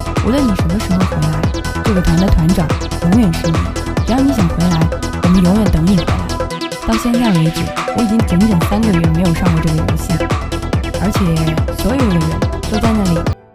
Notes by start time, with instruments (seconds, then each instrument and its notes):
Already playing: synth drone B3
0.06 analog synth bass E1, supersaw synth E4, clap, closed hi-hat
0.17 acid bass E4, supersaw synth E4, kick, clap, closed hi-hat
0.27 analog synth bass E1, supersaw synth E5, closed hi-hat
0.38 analog synth bass E1, acid bass E3, supersaw synth E4, open hi-hat, high bongo
0.48 analog synth bass E1, supersaw synth E4, closed hi-hat
0.59 acid bass E3, supersaw synth D5, kick, closed hi-hat
0.69 analog synth bass E1, supersaw synth E4, open hi-hat, high bongo
0.80 analog synth bass E1, acid bass E3, supersaw synth E4, open hi-hat
0.91 analog synth bass F1, acid bass D3, supersaw synth E5, closed hi-hat
1.01 acid bass F3, supersaw synth E4, kick, clap, closed hi-hat
1.12 analog synth bass E2, supersaw synth G#5, closed hi-hat, high bongo
1.22 analog synth bass G#1, acid bass F3, supersaw synth E4, open hi-hat
1.33 analog synth bass G#1, supersaw synth E4, closed hi-hat
1.43 acid bass E3, supersaw synth B4, kick, closed hi-hat
1.54 analog synth bass E1, acid bass E4, supersaw synth E4, closed hi-hat, high bongo
1.65 analog synth bass E1, acid bass E3, supersaw synth B4, open hi-hat
1.75 analog synth bass E2, supersaw synth E4, closed hi-hat
1.86 acid bass E4, supersaw synth E4, kick, clap, closed hi-hat
1.96 analog synth bass E1, supersaw synth D5, closed hi-hat, high bongo
2.07 analog synth bass E2, acid bass E3, supersaw synth E4, open hi-hat
2.17 analog synth bass E1, acid bass E4, supersaw synth E4, closed hi-hat
2.28 acid bass E3, supersaw synth B4, kick, closed hi-hat, high bongo
2.38 analog synth bass E1, supersaw synth E4, closed hi-hat
2.49 analog synth bass D1, acid bass E4, supersaw synth E4, open hi-hat
2.60 analog synth bass E1, supersaw synth C5, closed hi-hat
2.70 acid bass E3, supersaw synth E4, kick, clap, closed hi-hat, high bongo
2.81 analog synth bass E1, acid bass E4, supersaw synth B4, closed hi-hat
2.91 analog synth bass E1, acid bass E3, supersaw synth E4, open hi-hat
3.02 analog synth bass E1, supersaw synth E4, closed hi-hat, high bongo
3.12 acid bass E4, supersaw synth D5, kick, closed hi-hat
3.23 analog synth bass E1, supersaw synth E4, closed hi-hat
3.34 analog synth bass E1, acid bass E3, supersaw synth E5, open hi-hat
3.44 analog synth bass E1, acid bass E4, supersaw synth E4, closed hi-hat, high bongo
3.55 acid bass E3, supersaw synth E4, kick, clap, closed hi-hat
3.65 analog synth bass E1, supersaw synth E5, closed hi-hat
3.76 analog synth bass E1, supersaw synth E4, acid bass E4, open hi-hat, high bongo
3.86 analog synth bass E1, supersaw synth E4, closed hi-hat
3.97 acid bass E3, supersaw synth D5, kick, closed hi-hat
4.07 analog synth bass E1, supersaw synth E4, acid bass E4, open hi-hat
4.18 analog synth bass E1, acid bass E3, supersaw synth E4, open hi-hat, high bongo
4.29 analog synth bass F1, supersaw synth E5, closed hi-hat
4.39 supersaw synth E4, acid bass E4, kick, clap, closed hi-hat
4.50 analog synth bass D1, supersaw synth D5, closed hi-hat, high bongo
4.60 analog synth bass E1, acid bass E3, supersaw synth E4, open hi-hat
4.71 analog synth bass E1, acid bass E4, supersaw synth E4, closed hi-hat
4.81 acid bass E3, supersaw synth B4, kick, closed hi-hat
4.92 analog synth bass E1, supersaw synth E4, closed hi-hat, high bongo
5.03 analog synth bass E1, acid bass E4, supersaw synth B4, open hi-hat
5.13 analog synth bass E2, supersaw synth E4, closed hi-hat
5.24 acid bass E3, supersaw synth E4, kick, clap, closed hi-hat, high bongo
5.34 analog synth bass E1, acid bass E4, supersaw synth D5, closed hi-hat
5.45 analog synth bass E2, acid bass E3, supersaw synth E4, open hi-hat
5.55 analog synth bass E1, supersaw synth E4, closed hi-hat
5.66 acid bass E4, supersaw synth B4, kick, closed hi-hat, high bongo
5.76 analog synth bass E1, supersaw synth E4, closed hi-hat
5.87 analog synth bass D1, acid bass E3, supersaw synth E4, open hi-hat
5.98 analog synth bass E1, acid bass E4, supersaw synth C5, closed hi-hat, high bongo
6.08 acid bass E3, supersaw synth E4, kick, clap, closed hi-hat
6.19 analog synth bass E1, supersaw synth B4, closed hi-hat
6.29 analog synth bass E1, acid bass E4, supersaw synth E4, open hi-hat
6.40 analog synth bass E1, supersaw synth E4, closed hi-hat, high bongo
6.50 acid bass E3, supersaw synth B4, closed hi-hat, noise sweep
6.61 acid bass E4, supersaw synth E4, closed hi-hat
6.72 acid bass E3, supersaw synth B4, open hi-hat, high bongo
6.82 supersaw synth E4, clap, closed hi-hat
6.93 supersaw synth E4, acid bass E4, clap, closed hi-hat
7.03 supersaw synth D5, closed hi-hat
7.14 acid bass E3, supersaw synth E4, open hi-hat, high bongo
7.24 acid bass E4, supersaw synth E4, closed hi-hat
7.35 acid bass E3, supersaw synth B4, closed hi-hat
7.46 supersaw synth E4, open hi-hat, high bongo
7.56 acid bass E3, supersaw synth E4, open hi-hat
7.67 supersaw synth D5, closed hi-hat
7.77 acid bass E3, supersaw synth E4, clap, closed hi-hat
7.88 supersaw synth E5, closed hi-hat, high bongo
7.98 acid bass B3, supersaw synth E4, open hi-hat
8.09 supersaw synth E4, closed hi-hat
8.19 acid bass E3, synth drone B3, supersaw synth B4, kick, closed hi-hat
8.30 analog synth bass E1, acid bass E4, supersaw synth E4, closed hi-hat, high bongo
8.41 analog synth bass E1, acid bass E3, supersaw synth B4, open hi-hat
8.51 analog synth bass E2, supersaw synth E4, closed hi-hat
8.62 acid bass E4, supersaw synth E4, kick, clap, closed hi-hat
8.72 analog synth bass E1, supersaw synth D5, closed hi-hat, high bongo
8.83 analog synth bass E2, acid bass E3, supersaw synth E4, open hi-hat
8.93 analog synth bass E1, acid bass E4, supersaw synth E4, closed hi-hat
9.04 acid bass E3, supersaw synth B4, kick, closed hi-hat, high bongo
9.14 analog synth bass E1, supersaw synth E4, closed hi-hat
9.25 analog synth bass D1, acid bass E4, supersaw synth E4, open hi-hat
9.36 analog synth bass E1, supersaw synth C5, closed hi-hat
9.46 acid bass E3, supersaw synth E4, kick, clap, closed hi-hat, high bongo
9.57 analog synth bass E1, acid bass E4, supersaw synth B4, closed hi-hat
9.67 analog synth bass E1, acid bass E3, supersaw synth E4, open hi-hat
9.78 analog synth bass E1, supersaw synth E4, closed hi-hat, high bongo
9.88 acid bass E4, supersaw synth D5, kick, closed hi-hat
9.99 analog synth bass E1, supersaw synth E4, closed hi-hat
10.10 analog synth bass E1, acid bass E3, supersaw synth E5, open hi-hat
10.20 analog synth bass E1, supersaw synth E4, acid bass E4, closed hi-hat, high bongo
10.31 acid bass E3, supersaw synth E4, kick, clap, closed hi-hat
10.41 analog synth bass E1, supersaw synth E5, closed hi-hat
10.52 analog synth bass E1, supersaw synth E4, acid bass E4, open hi-hat, high bongo
10.62 analog synth bass E1, supersaw synth E4, closed hi-hat
10.73 acid bass E3, supersaw synth D5, kick, closed hi-hat
10.84 analog synth bass E1, supersaw synth E4, acid bass E4, open hi-hat
10.94 analog synth bass E1, acid bass E3, supersaw synth E4, open hi-hat, high bongo
11.05 analog synth bass F1, supersaw synth E5, closed hi-hat
11.15 supersaw synth E4, acid bass E4, kick, clap, closed hi-hat
11.26 analog synth bass D1, supersaw synth D5, closed hi-hat, high bongo
11.36 analog synth bass E1, acid bass E3, supersaw synth E4, open hi-hat
11.47 analog synth bass E1, supersaw synth E4, acid bass E4, closed hi-hat
11.57 acid bass E3, supersaw synth E5, kick, closed hi-hat
11.68 analog synth bass E1, supersaw synth E4, closed hi-hat, high bongo
11.79 analog synth bass E1, acid bass E4, supersaw synth E5, open hi-hat
11.89 analog synth bass E2, supersaw synth E4, closed hi-hat
12.00 acid bass E3, supersaw synth E4, kick, clap, closed hi-hat, high bongo
12.10 analog synth bass E1, acid bass E4, supersaw synth G#5, closed hi-hat
12.21 analog synth bass E2, acid bass E3, supersaw synth E4, open hi-hat
12.31 analog synth bass E1, supersaw synth E4, closed hi-hat
12.42 acid bass E4, supersaw synth E5, kick, closed hi-hat, high bongo
12.53 analog synth bass E1, supersaw synth E4, closed hi-hat
12.63 analog synth bass D1, acid bass E3, supersaw synth E4, open hi-hat
12.74 analog synth bass E1, acid bass E4, supersaw synth F5, closed hi-hat, high bongo
12.84 acid bass E3, supersaw synth E4, kick, clap, closed hi-hat
12.95 analog synth bass E1, supersaw synth E5, closed hi-hat
13.05 analog synth bass E1, acid bass E4, supersaw synth E4, open hi-hat
13.16 analog synth bass E1, supersaw synth E4, closed hi-hat, high bongo
13.26 acid bass E3, supersaw synth D5, kick, closed hi-hat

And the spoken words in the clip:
无论你什么时候回来，这个团的团长永远是你。只要你想回来，我们永远等你回来。”到现在为止，我已经整整三个月没有上过这个游戏，而且所有的人都在那里，